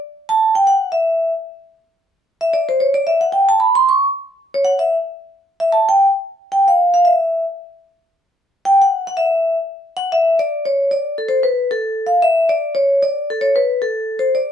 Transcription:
0, 0, Header, 1, 2, 480
1, 0, Start_track
1, 0, Key_signature, 2, "major"
1, 0, Tempo, 266430
1, 1173, Time_signature, 4, 2, 24, 8
1, 26154, End_track
2, 0, Start_track
2, 0, Title_t, "Vibraphone"
2, 0, Program_c, 0, 11
2, 523, Note_on_c, 0, 81, 112
2, 955, Note_off_c, 0, 81, 0
2, 996, Note_on_c, 0, 79, 86
2, 1179, Note_off_c, 0, 79, 0
2, 1210, Note_on_c, 0, 78, 87
2, 1639, Note_off_c, 0, 78, 0
2, 1658, Note_on_c, 0, 76, 80
2, 2362, Note_off_c, 0, 76, 0
2, 4341, Note_on_c, 0, 76, 80
2, 4530, Note_off_c, 0, 76, 0
2, 4565, Note_on_c, 0, 74, 76
2, 4821, Note_off_c, 0, 74, 0
2, 4841, Note_on_c, 0, 72, 79
2, 5020, Note_off_c, 0, 72, 0
2, 5050, Note_on_c, 0, 73, 77
2, 5300, Note_on_c, 0, 74, 87
2, 5303, Note_off_c, 0, 73, 0
2, 5489, Note_off_c, 0, 74, 0
2, 5526, Note_on_c, 0, 76, 86
2, 5781, Note_off_c, 0, 76, 0
2, 5783, Note_on_c, 0, 78, 84
2, 5970, Note_off_c, 0, 78, 0
2, 5989, Note_on_c, 0, 79, 82
2, 6251, Note_off_c, 0, 79, 0
2, 6282, Note_on_c, 0, 81, 95
2, 6460, Note_off_c, 0, 81, 0
2, 6486, Note_on_c, 0, 83, 90
2, 6740, Note_off_c, 0, 83, 0
2, 6762, Note_on_c, 0, 84, 97
2, 6940, Note_off_c, 0, 84, 0
2, 7003, Note_on_c, 0, 85, 91
2, 7149, Note_off_c, 0, 85, 0
2, 8185, Note_on_c, 0, 73, 86
2, 8370, Note_off_c, 0, 73, 0
2, 8371, Note_on_c, 0, 78, 94
2, 8634, Note_on_c, 0, 76, 80
2, 8640, Note_off_c, 0, 78, 0
2, 8833, Note_off_c, 0, 76, 0
2, 10091, Note_on_c, 0, 76, 90
2, 10280, Note_off_c, 0, 76, 0
2, 10314, Note_on_c, 0, 81, 98
2, 10569, Note_off_c, 0, 81, 0
2, 10605, Note_on_c, 0, 79, 93
2, 10712, Note_off_c, 0, 79, 0
2, 11745, Note_on_c, 0, 79, 90
2, 12003, Note_off_c, 0, 79, 0
2, 12032, Note_on_c, 0, 77, 82
2, 12460, Note_off_c, 0, 77, 0
2, 12500, Note_on_c, 0, 77, 84
2, 12681, Note_off_c, 0, 77, 0
2, 12699, Note_on_c, 0, 76, 80
2, 13393, Note_off_c, 0, 76, 0
2, 15589, Note_on_c, 0, 79, 107
2, 15839, Note_off_c, 0, 79, 0
2, 15883, Note_on_c, 0, 78, 95
2, 16302, Note_off_c, 0, 78, 0
2, 16346, Note_on_c, 0, 78, 96
2, 16519, Note_off_c, 0, 78, 0
2, 16520, Note_on_c, 0, 76, 86
2, 17219, Note_off_c, 0, 76, 0
2, 17955, Note_on_c, 0, 78, 107
2, 18210, Note_off_c, 0, 78, 0
2, 18235, Note_on_c, 0, 76, 105
2, 18677, Note_off_c, 0, 76, 0
2, 18725, Note_on_c, 0, 74, 88
2, 19195, Note_on_c, 0, 73, 81
2, 19209, Note_off_c, 0, 74, 0
2, 19658, Note_on_c, 0, 74, 86
2, 19685, Note_off_c, 0, 73, 0
2, 20110, Note_off_c, 0, 74, 0
2, 20144, Note_on_c, 0, 69, 75
2, 20332, Note_off_c, 0, 69, 0
2, 20332, Note_on_c, 0, 72, 84
2, 20598, Note_on_c, 0, 71, 81
2, 20630, Note_off_c, 0, 72, 0
2, 21060, Note_off_c, 0, 71, 0
2, 21097, Note_on_c, 0, 69, 79
2, 21737, Note_on_c, 0, 77, 85
2, 21738, Note_off_c, 0, 69, 0
2, 22022, Note_on_c, 0, 76, 84
2, 22025, Note_off_c, 0, 77, 0
2, 22509, Note_on_c, 0, 74, 88
2, 22545, Note_off_c, 0, 76, 0
2, 22965, Note_on_c, 0, 73, 82
2, 22979, Note_off_c, 0, 74, 0
2, 23447, Note_off_c, 0, 73, 0
2, 23466, Note_on_c, 0, 74, 92
2, 23939, Note_off_c, 0, 74, 0
2, 23966, Note_on_c, 0, 69, 73
2, 24163, Note_on_c, 0, 73, 87
2, 24168, Note_off_c, 0, 69, 0
2, 24425, Note_on_c, 0, 71, 82
2, 24472, Note_off_c, 0, 73, 0
2, 24894, Note_on_c, 0, 69, 77
2, 24899, Note_off_c, 0, 71, 0
2, 25570, Note_on_c, 0, 72, 77
2, 25632, Note_off_c, 0, 69, 0
2, 25848, Note_on_c, 0, 74, 75
2, 25898, Note_off_c, 0, 72, 0
2, 26154, Note_off_c, 0, 74, 0
2, 26154, End_track
0, 0, End_of_file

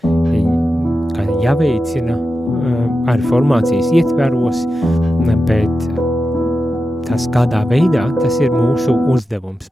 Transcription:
0, 0, Header, 1, 2, 480
1, 0, Start_track
1, 0, Tempo, 814111
1, 20, Time_signature, 12, 3, 24, 8
1, 980, Tempo, 790514
1, 2900, Tempo, 759494
1, 4340, Tempo, 718563
1, 5736, End_track
2, 0, Start_track
2, 0, Title_t, "Grand piano"
2, 0, Program_c, 0, 0
2, 20, Note_on_c, 0, 40, 43
2, 134, Control_c, 0, 64, 127
2, 266, Note_on_c, 0, 59, 36
2, 498, Note_on_c, 0, 64, 35
2, 643, Note_off_c, 0, 59, 0
2, 755, Note_on_c, 0, 71, 35
2, 884, Note_off_c, 0, 64, 0
2, 989, Note_on_c, 0, 64, 35
2, 1135, Note_off_c, 0, 71, 0
2, 1235, Note_on_c, 0, 59, 35
2, 1370, Note_off_c, 0, 64, 0
2, 1435, Note_off_c, 0, 40, 0
2, 1471, Note_on_c, 0, 47, 35
2, 1608, Note_off_c, 0, 59, 0
2, 1709, Note_on_c, 0, 59, 34
2, 1844, Note_off_c, 0, 47, 0
2, 1939, Note_on_c, 0, 64, 38
2, 2088, Note_off_c, 0, 59, 0
2, 2174, Note_on_c, 0, 71, 40
2, 2330, Note_off_c, 0, 64, 0
2, 2429, Note_on_c, 0, 64, 37
2, 2567, Note_off_c, 0, 71, 0
2, 2663, Note_on_c, 0, 59, 35
2, 2807, Note_off_c, 0, 64, 0
2, 2898, Note_on_c, 0, 40, 44
2, 2907, Control_c, 0, 64, 0
2, 3013, Control_c, 0, 64, 127
2, 3041, Note_off_c, 0, 59, 0
2, 3134, Note_on_c, 0, 47, 36
2, 3387, Note_on_c, 0, 64, 36
2, 3524, Note_off_c, 0, 47, 0
2, 3627, Note_on_c, 0, 71, 37
2, 3774, Note_off_c, 0, 64, 0
2, 3862, Note_on_c, 0, 64, 39
2, 4014, Note_off_c, 0, 71, 0
2, 4103, Note_on_c, 0, 59, 34
2, 4244, Note_off_c, 0, 64, 0
2, 4313, Note_off_c, 0, 40, 0
2, 4337, Note_on_c, 0, 47, 41
2, 4480, Note_off_c, 0, 59, 0
2, 4575, Note_on_c, 0, 59, 38
2, 4724, Note_off_c, 0, 47, 0
2, 4805, Note_on_c, 0, 64, 45
2, 4965, Note_off_c, 0, 59, 0
2, 5050, Note_on_c, 0, 71, 45
2, 5198, Note_off_c, 0, 64, 0
2, 5289, Note_on_c, 0, 64, 44
2, 5437, Note_off_c, 0, 71, 0
2, 5526, Note_on_c, 0, 59, 44
2, 5675, Note_off_c, 0, 64, 0
2, 5736, Note_off_c, 0, 59, 0
2, 5736, End_track
0, 0, End_of_file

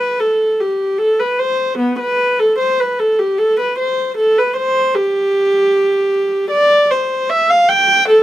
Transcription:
0, 0, Header, 1, 2, 480
1, 0, Start_track
1, 0, Tempo, 793651
1, 123, Time_signature, 4, 2, 24, 8
1, 2524, Tempo, 770218
1, 3484, Tempo, 791557
1, 5006, End_track
2, 0, Start_track
2, 0, Title_t, "Viola"
2, 0, Program_c, 0, 41
2, 0, Note_on_c, 0, 71, 82
2, 106, Note_off_c, 0, 71, 0
2, 120, Note_on_c, 0, 69, 64
2, 360, Note_off_c, 0, 69, 0
2, 365, Note_on_c, 0, 67, 55
2, 596, Note_on_c, 0, 69, 67
2, 603, Note_off_c, 0, 67, 0
2, 718, Note_off_c, 0, 69, 0
2, 721, Note_on_c, 0, 71, 61
2, 837, Note_on_c, 0, 72, 72
2, 841, Note_off_c, 0, 71, 0
2, 1079, Note_on_c, 0, 59, 70
2, 1080, Note_off_c, 0, 72, 0
2, 1197, Note_off_c, 0, 59, 0
2, 1206, Note_on_c, 0, 71, 72
2, 1437, Note_off_c, 0, 71, 0
2, 1446, Note_on_c, 0, 69, 69
2, 1562, Note_off_c, 0, 69, 0
2, 1565, Note_on_c, 0, 72, 76
2, 1679, Note_off_c, 0, 72, 0
2, 1694, Note_on_c, 0, 71, 63
2, 1807, Note_off_c, 0, 71, 0
2, 1809, Note_on_c, 0, 69, 67
2, 1926, Note_off_c, 0, 69, 0
2, 1929, Note_on_c, 0, 67, 63
2, 2047, Note_on_c, 0, 69, 77
2, 2048, Note_off_c, 0, 67, 0
2, 2168, Note_off_c, 0, 69, 0
2, 2178, Note_on_c, 0, 71, 63
2, 2291, Note_off_c, 0, 71, 0
2, 2292, Note_on_c, 0, 72, 65
2, 2522, Note_off_c, 0, 72, 0
2, 2526, Note_on_c, 0, 69, 73
2, 2642, Note_off_c, 0, 69, 0
2, 2652, Note_on_c, 0, 71, 60
2, 2767, Note_off_c, 0, 71, 0
2, 2772, Note_on_c, 0, 72, 82
2, 3002, Note_off_c, 0, 72, 0
2, 3005, Note_on_c, 0, 67, 82
2, 3965, Note_off_c, 0, 67, 0
2, 3965, Note_on_c, 0, 74, 88
2, 4197, Note_off_c, 0, 74, 0
2, 4210, Note_on_c, 0, 72, 67
2, 4443, Note_on_c, 0, 76, 82
2, 4446, Note_off_c, 0, 72, 0
2, 4563, Note_off_c, 0, 76, 0
2, 4567, Note_on_c, 0, 77, 77
2, 4681, Note_on_c, 0, 79, 92
2, 4686, Note_off_c, 0, 77, 0
2, 4924, Note_off_c, 0, 79, 0
2, 4925, Note_on_c, 0, 69, 83
2, 5006, Note_off_c, 0, 69, 0
2, 5006, End_track
0, 0, End_of_file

